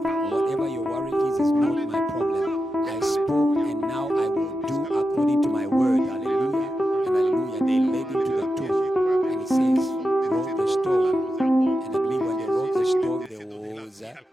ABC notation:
X:1
M:7/8
L:1/8
Q:1/4=111
K:Clyd
V:1 name="Tine electric piano"
E G E E G D E | E G E E G D E | E G E E G D E | C E G E G F E |
C E G E G F E | C E G E G F E | C E G E G F E |]